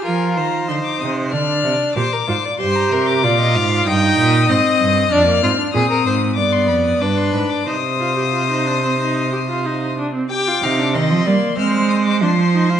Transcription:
X:1
M:4/4
L:1/16
Q:1/4=94
K:Fm
V:1 name="Violin"
a2 b2 c' =d' e'2 f'4 d'4 | c' b c' =d'4- d' e'8 | [K:Cm] f'4 e'4 d' c' =b e' d' c' b d' | e'12- e'2 z2 |
d'4 c'4 f'2 e' d' c'4 |]
V:2 name="Violin"
B2 c6 =d4 c B c d | c2 B2 =d e f2 g4 e4 | [K:Cm] d2 F2 A B c2 d4 =B4 | c12- c2 z2 |
g2 f2 e2 d2 c8 |]
V:3 name="Viola"
F4 E4 =D4 G2 F2 | G4 F4 E4 C4 | [K:Cm] D B, C D C4 =B,4 D4 | E2 F G F E D C E2 G F E2 D C |
G F E D C2 B,2 C4 D2 E F |]
V:4 name="Cello" clef=bass
F,2 E,2 =D,2 C,2 D,2 C,2 B,,2 A,,2 | G,,2 C,2 B,,2 A,,2 G,,2 B,,2 A,,2 G,,2 | [K:Cm] F,,2 A,,2 B,,2 A,,2 G,,2 F,,2 G,,2 A,,2 | C,12- C,2 z2 |
z2 C,2 E, F, G,2 A,4 F,4 |]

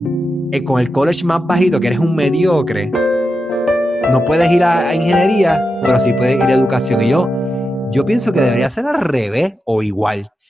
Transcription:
X:1
M:4/4
L:1/16
Q:"Swing 16ths" 1/4=83
K:Bblyd
V:1 name="Grand piano"
z16 | c4 d2 e2 f4 g2 f2 | e3 g6 z6 z |]
V:2 name="Tine electric piano"
[D,CF]6 z2 [G,B,F]4 [_E,_D_G]4 | [B,FAcd]2 z [B,FAcd]2 z [B,FAcd]3 z [B,FAcd]2 [G,G^A=B^df]3 z | [C,G,Bde]2 z [C,G,Bde]2 z [C,G,Bdg]6 z2 [C,G,Bde]2 |]
V:3 name="Tine electric piano" clef=bass
F,12 z4 | z16 | z16 |]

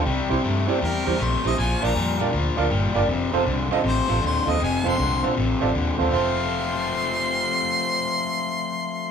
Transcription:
X:1
M:4/4
L:1/16
Q:"Swing" 1/4=158
K:Fmix
V:1 name="Harmonica"
z8 B4 c2 e2 | _a2 b4 z8 z2 | z8 c4 c2 e2 | _a2 c'4 z8 z2 |
c'16- | c'16 |]
V:2 name="Grand piano"
z2 [C=EGc] z3 [CEGd] z3 [CEGc] z3 [CEGc] z | z2 [DFBd] z3 [DFBd] z3 [DFBd] z3 [DFBd] z | z2 [CFAc] z3 [CFAe] z3 [CFAc] z3 [CFAe] z | z2 [CFAc] z3 [CFAc] z3 [CFAd] z3 [CFAc] z |
[CFAc]16- | [CFAc]16 |]
V:3 name="Overdriven electric guitar" clef=bass
[C,G,]2 [C,G,]2 [C,A,]2 [C,A,]2 [C,G,]2 [C,G,]2 [C,A,]2 [C,A,]2 | [B,,F,]2 [B,,F,]2 [B,,G,]2 [B,,G,]2 [B,,F,]2 [B,,F,]2 [B,,G,]2 [B,,G,]2 | [F,,C,]2 [F,,C,]2 [F,,D,]2 [F,,D,]2 [F,,C,]2 [F,,C,]2 [F,,D,]2 [F,,D,]2 | [F,,C,]2 [F,,C,]2 [F,,D,]2 [F,,D,]2 [F,,C,]2 [F,,C,]2 [F,,D,]2 [F,,D,]2 |
[F,A,CF]16- | [F,A,CF]16 |]
V:4 name="Fingered electric bass" clef=bass
C,,2 C,,2 G,,4 =E,,2 E,,2 B,,,2 B,,,2 | B,,,2 B,,,2 F,,4 D,,2 D,,2 G,,,2 G,,,2 | F,,,2 F,,,2 C,,4 A,,,2 A,,,2 E,,2 E,,2 | F,,,2 F,,,2 C,,4 A,,,2 A,,,2 E,,2 E,,2 |
F,,,16- | F,,,16 |]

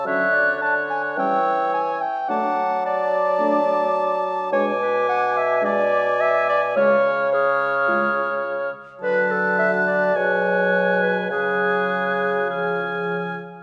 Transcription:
X:1
M:4/4
L:1/8
Q:1/4=107
K:Dlyd
V:1 name="Flute"
f'2 f'2 e'3 z | d'2 d'6 | [K:C#phr] d'4 d'2 d'2 | ^e'2 e'4- e' z |
f'4 f'4 | f'4 ^e'3 z |]
V:2 name="Cor anglais"
c2 c2 c3 z | a2 a6 | [K:C#phr] g4 g4 | c2 c4- c z |
a4 g4 | g4 g3 z |]
V:3 name="Clarinet"
e d a g =g2 ^g =g | f2 d4- d z | [K:C#phr] c B f e d2 e d | c2 G4- G z |
B A e d c3 B | G6- G z |]
V:4 name="French horn section"
[F,C] z3 [=G,C] z3 | [A,D] z3 [A,D] z3 | [K:C#phr] [G,D] z3 [G,D] z3 | [G,^E] z3 [G,E] z3 |
[F,F]4 [F,G]4 | [F,G]4 [^E,G]3 z |]
V:5 name="Bassoon" clef=bass
D,4 E,3 z | F,8 | [K:C#phr] B,,8 | C,6- C, z |
D,4 B,,4 | C,6- C, z |]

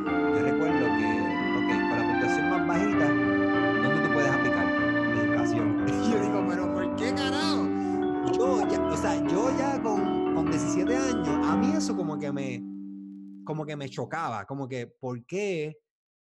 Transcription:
X:1
M:7/4
L:1/16
Q:1/4=147
K:Glyd
V:1 name="Accordion"
=f6 a6 b4 a4 g4 f2 e2 | d24 z4 | z24 z4 | z24 z4 |
z24 z4 |]
V:2 name="French horn"
A8 =F16- F4 | G12 =F4 D6 z2 F4 | B,8 D4 G8 F8 | E4 D2 E6 F6 z2 E4 B,4 |
B,2 z24 z2 |]
V:3 name="Marimba"
D2 =C2 D2 E2 D2 C2 B,2 D2 C2 D2 C2 D2 E2 D2 | D2 =C2 D2 E2 D2 C2 _B,2 D2 C2 D2 B,2 D2 E2 D2 | G2 E2 D2 C2 B,2 C2 D2 E2 D2 C2 D2 F2 E2 D2 | F2 E2 D2 C2 B,2 C2 D2 E2 D2 C2 D2 F2 E2 D2 |
G,2 z24 z2 |]
V:4 name="Grand piano" clef=bass
=F,,3 D,,2 z F,,2 A,,3 =F,2 =C,,3 C,, z F,,3 F, z F,,2 z F,, z | _B,,,3 G,,,2 z B,,,2 D,,3 _B,,2 =F,,3 F,, z B,,,3 B,, z B,,,2 z B,,, z | G,,,3 B,,,3 G,, z G,,,2 z G,,,2 G,,,2 z G,,2 G,,3 C,, z E,,2 z G,, z | E,,,3 B,,,2 z E,,2 B,,,2 z C,, z C,,2 z E,,, z B,,,2 z E,,, z E,,,2 z E,,2 |
G,,,2 z24 z2 |]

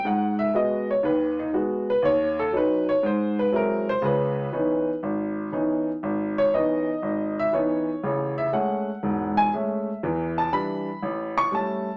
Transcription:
X:1
M:4/4
L:1/16
Q:"Swing" 1/4=120
K:C#m
V:1 name="Upright piano"
f2 e2 d2 c2 B2 D2 z2 B2 | c2 A2 B2 c2 ^B2 =B2 ^A2 ^B2 | B8 z8 | z2 c2 d6 e2 c4- |
c2 e2 f6 g2 e4- | e2 a2 b6 c'2 a3 z |]
V:2 name="Upright piano" clef=bass
G,,4 [G,B,F]2 z2 [D,,D,]4 [G,B,F]2 z2 | D,,4 [F,CD]2 z2 G,,4 [F,G,^B,E]2 z2 | [C,,C,]4 [E,B,CD]2 z2 G,,,4 [E,B,CD]2 z2 | G,,,4 [E,B,CD]2 z2 G,,,4 [E,B,CD]2 z2 |
[A,,,C,]4 [G,A,C]2 z2 [E,,,G,,]4 [G,A,C]2 z2 | [E,,E,]4 [E,=G,=D]2 z2 A,,,4 [G,A,C]2 z2 |]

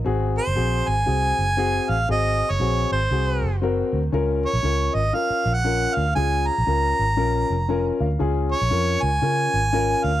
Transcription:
X:1
M:4/4
L:1/16
Q:"Swing" 1/4=118
K:Db
V:1 name="Harmonica"
z2 c4 a8 f2 | e3 d3 c6 z4 | z2 d4 e2 f3 g3 f2 | a2 b12 z2 |
z2 d4 a8 f2 |]
V:2 name="Upright piano"
[CGA]2 z2 [CGA]2 z2 [CGA]2 z2 [CGA]2 z2 | [CGA]2 z2 [CGA]2 z2 [CGA]2 z2 [CGB]2 z2 | [DFB]2 z2 [DFB]2 z2 [DFB]2 z2 [DFB]2 z2 | [DFA]2 z2 [DFB]2 z2 [DFB]2 z2 [DFBa]2 f2 |
[DFA]2 z2 [DFB]2 z2 [DFB]2 z2 [DFB]2 z2 |]
V:3 name="Fingered electric bass" clef=bass
A,,,3 G,,, B,,,2 A,,,2 C,,2 G,,,4 =A,,,2 | A,,,3 G,,, B,,,2 A,,,2 C,,2 G,,,4 =D,,2 | D,,3 B,,, D,,2 A,,,2 z2 B,,,4 =D,,2 | D,,3 B,,, D,,2 A,,,2 B,,,2 F,,,4 =D,,2 |
D,,3 B,,, F,,2 D,,2 D,2 A,,,4 =D,,2 |]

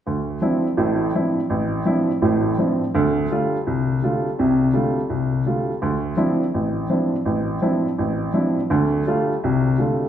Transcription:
X:1
M:4/4
L:1/8
Q:"Swing" 1/4=166
K:Dm
V:1 name="Grand piano" clef=bass
D,,2 [F,CDE] z [A,,,A,,]2 [F,CDE] z | A,,,2 [F,CDE] z [A,,,A,,]2 [F,CDE] z | [D,,D,]2 [D,G,A,F] z C,,2 [D,G,A,F] z | [C,,C,]2 [D,G,A,F] z C,,2 [D,G,A,F] z |
D,,2 [F,CDE] z A,,,2 [F,CDE] z | A,,,2 [F,CDE] z A,,,2 [F,CDE] z | [D,,D,]2 [D,G,A,F] z [C,,C,]2 [D,G,A,F] z |]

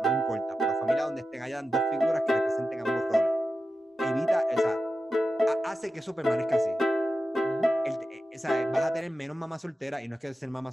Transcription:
X:1
M:4/4
L:1/8
Q:"Swing 16ths" 1/4=106
K:C
V:1 name="Ukulele"
[EGBe]2 [EGBe] [EBe]3 [EGBe] [EGe] | [EGce]2 [EGce] [EGe]3 [EGce] [EGe] | [EABe]2 [EABe] [EAe]3 [EABe] [EAe] | [EGce]2 [EGce] [EGe]3 [EGce] [EBe] |]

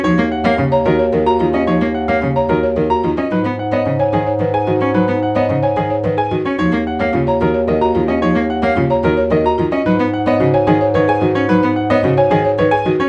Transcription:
X:1
M:3/4
L:1/16
Q:1/4=110
K:G#dor
V:1 name="Grand piano"
c z f e z a A z2 a z d | c z f e z a A z2 a z d | B z f d z g G z2 g z c | B z f d z g G z2 g z c |
c z f e z a A z d a z d | c z f e z a A z d a z d | B z f d z g G z c g z c | B z f d z g G z c g z c |]
V:2 name="Marimba"
D z2 c z c F c A F E z | D z2 c z c F c A F E z | D z2 c z c G c B G F z | D z2 c z c G c B G F z |
D z2 c E c F c A F E z | D z2 c E c F c A F E z | D z2 c F c G c B G F z | D z2 c F c G c B G F z |]
V:3 name="Cello" clef=bass
E, A, z A, C, z D, z D, z D, C | E, A, z A, C, z D, z D, z D, C | F, B, z B, C, z D, z D, z D, C | F, B, z B, C, z D, z D, z D, C |
E, A, z A, C, z D, z D, z D, C | E, A, z A, C, z D, z D, z D, C | F, B, z B, C, z D, z D, z D, C | F, B, z B, C, z D, z D, z D, C |]
V:4 name="Bass clarinet" clef=bass
D,,12- | D,,12 | G,,12- | G,,12 |
D,,12- | D,,12 | G,,12- | G,,12 |]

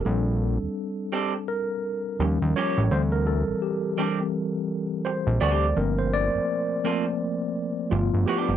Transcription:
X:1
M:4/4
L:1/16
Q:"Swing 16ths" 1/4=84
K:Gdor
V:1 name="Clean electric guitar"
z6 [G,CDA] z6 z [F,B,_DG]2 | z6 [G,CDG] z6 z [G,CDG]2 | z6 [B,CFA] z6 z [F,=B,DG]2 |]
V:2 name="Tine electric piano"
z8 B6 _d2 | c B A2 G2 z6 c2 d2 | B c d6 z4 F2 G2 |]
V:3 name="Tine electric piano"
[G,CDA]12 [F,G,_D]4 | [E,G,C]2 z4 [E,G,C]2 z8 | [F,A,B,C]6 [F,A,B,C]2 z4 [F,A,=B,]4 |]
V:4 name="Analog synth bass" clef=bass
B,,,3 _E,, z8 E,, E,, z A,,, | D,,3 B,,, z8 z B,,, D,,2 | G,,,3 G,,, z8 G,,, G,,, z G,,, |]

